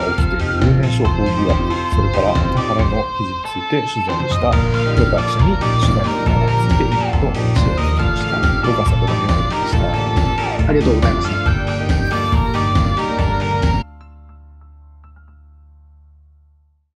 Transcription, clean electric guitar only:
Already playing: G4 A#4
0.18 F4 A4
0.40 D#4 G4
0.62 C4 F4
0.83 F4 A4
1.05 F4 A4
1.38 D#4 G4
1.70 F4 A4
2.14 D#4 G4
2.36 C4 F4
2.58 D#4 G4
4.53 F4 A#4
4.86 D#4 G4
5.18 F4 A4
5.61 D#4 G4
5.83 D4 F4
6.05 D#4 G4
6.26 F4 A4
6.48 G4 A#4
6.92 G4 A#4
7.13 F4 A4
7.35 D#4 G4
7.57 D4 F4
7.78 G4 A#4
8.00 F4 A4
8.32 D#4 G4
8.64 F4 A4
9.08 D#4 G4
9.29 D4 F4
9.51 D#4 G4
9.73 F4 A4
9.94 A#3 G4
10.38 G4 A#4
10.60 F4 A4
10.81 D#4 G4
11.03 D4 F4
11.24 F4 A4
11.46 D4 A4
11.79 D#4 G4
12.11 F4 A4
12.54 D#4 G4
12.76 D4 F4
12.97 D#4 G4
13.18 D4 A4
13.40 G4 A#4

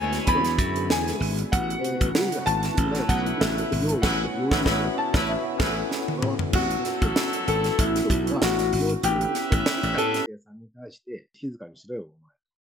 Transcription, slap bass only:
Already playing: D2
0.27 E2
0.58 F#2
0.89 E2
1.20 G#1
1.53 A1
2.01 A1
2.46 G#1
2.78 A1
3.09 B1
3.41 A1
3.72 G#1
4.03 A1
4.52 A1
4.66 A1
5.14 A1
5.59 A1
6.53 A1
7.02 A1
7.48 G#1
7.79 A1
8.10 B1
8.42 A1
8.72 G#1
9.03 A1
9.52 A1
9.83 A1
9.97 A2

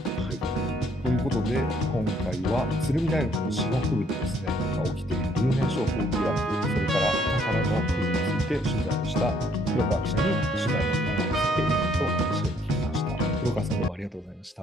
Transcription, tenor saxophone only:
6.15 G#3
6.65 B3
6.91 C#4
7.41 B3
7.67 B3
10.18 C#4
10.69 B3
11.33 D#4
11.71 D#4

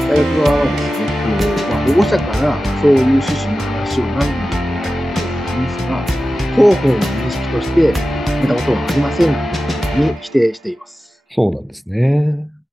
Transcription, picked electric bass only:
0.14 E2
0.45 D2
1.08 D2
1.72 D2
2.02 D2
2.34 G1
2.64 G2
2.96 G1
3.28 G1
3.60 G1
3.90 E1
4.21 F1
4.52 F2
4.85 F1
5.16 F1
5.47 F1
5.78 B1
6.08 C2
6.39 C3
6.72 C2
7.04 C2
7.35 C2
7.66 C2
7.95 D2
8.27 D3
8.59 D2
8.90 D2
9.20 D2
9.51 D2
9.83 D2

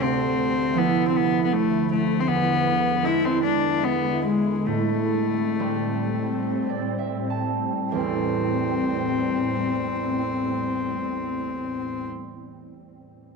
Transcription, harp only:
Already playing: A3 C4
0.00 D2
0.74 F3 D4 E4
2.28 E2
3.02 G#3 D4 E4
4.66 A2
5.59 G3 A3 C4
6.69 D5
6.99 E5
7.30 A5
7.92 A1 E2
7.97 G3 A3

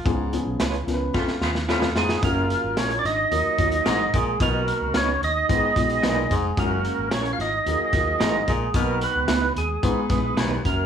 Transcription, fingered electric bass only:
0.06 C#2
0.46 B1
0.60 C#2
0.87 C#2
1.28 muted fingered electric bass stroke
1.41 D#2
1.95 F2
2.23 F#1
2.64 G#1
2.77 A#1
3.04 G#1
3.31 D#2
3.58 D#2
3.86 A1
4.14 A#1
4.40 B1
4.81 C#2
4.95 C#2
5.22 D#2
5.49 G#1
5.63 muted fingered electric bass stroke
5.76 A#1
6.03 B1
6.31 F1
6.57 F#1
6.98 G#1
7.12 A#1
7.39 G#1
7.66 D#2
7.93 D#2
8.20 A1
8.47 A#1
8.74 B1
9.16 C#2
9.28 C#2
9.56 D#2
9.83 G#1
10.09 A#1
10.37 B1
10.65 F1

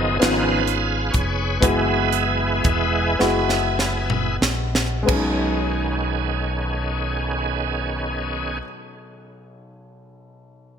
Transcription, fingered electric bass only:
Already playing: F#1
0.22 G#1
1.14 F1
1.62 F#1
2.65 E1
3.20 F#1
4.41 A#1
5.09 B1

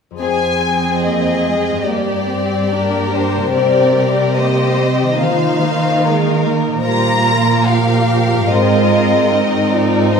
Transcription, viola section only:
0.21 C4
1.04 A#3
1.47 G#3
1.88 A#3
2.31 C4
2.72 A#3 D4
3.12 D4
3.54 G3 C4
3.96 G3
4.38 A#3
4.80 C4
5.21 F3 A#3
5.63 A#3
6.05 G#3
6.46 A#3
6.88 G3
7.29 F3
8.53 G#3 C4
8.94 C4
9.32 D#3
9.73 F3
10.14 C4

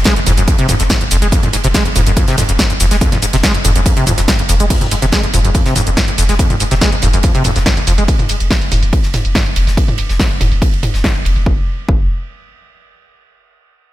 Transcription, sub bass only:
0.16 F1
0.27 F1
0.37 F1
0.59 F1
0.80 F1
1.01 F1
1.11 F1
1.22 F1
1.43 F1
1.64 F1
1.85 F1
1.96 F1
2.06 F1
2.28 F1
2.49 F1
2.70 F1
2.80 F1
2.91 F1
3.12 F1
3.33 F1
3.54 F1
3.65 F1
3.75 F1
3.97 F1
4.18 F1
4.39 F1
4.49 F1
4.60 F1
4.81 F1
5.02 F1
5.23 F1
5.34 F1
5.44 F1
5.66 F1
5.87 F1
6.08 F1
6.18 F1
6.29 F1
6.50 F1
6.71 F1
6.92 F1
7.03 F1
7.14 F1
7.35 F1
7.56 F1
7.77 F1
7.87 F1
7.98 F1
8.19 F1
8.40 F1
8.61 F1
8.72 F1
8.83 F1
9.04 F1
9.25 F1
9.46 F1
9.56 F1
9.67 F1
9.88 F1
10.09 F1
10.30 F1
10.41 F1
10.51 F1
10.73 F1
10.94 F1
11.15 F1
11.25 F1
11.36 F1
11.46 F1
11.89 F1

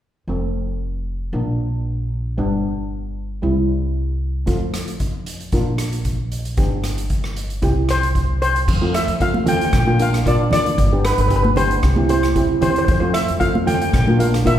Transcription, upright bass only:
0.27 F1
1.33 A#1
2.38 G1
3.43 C2
4.48 F2
5.53 A#1
6.57 G1
7.63 C2
8.68 F2
9.07 F2
9.73 A#1
10.26 A#2
10.51 F2
10.78 G1
11.18 G1
11.83 C2
12.36 C3
12.62 E2
12.88 F2
13.29 F2
13.94 A#1
14.46 A#2

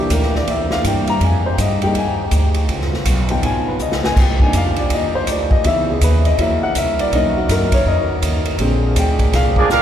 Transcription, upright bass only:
0.10 D2
0.47 E2
0.84 G2
1.20 F2
1.58 G2
1.94 D#2
2.31 D2
2.69 C#2
3.05 B1
3.42 G#1
3.79 C#2
4.16 C2
4.53 F2
4.90 D#2
5.27 D2
5.64 C#2
6.01 D#2
6.38 E2
6.75 C2
7.12 B1
7.49 F#2
7.85 F2
8.22 D#2
8.59 A#1
8.95 D2
9.32 C2
9.70 A#1

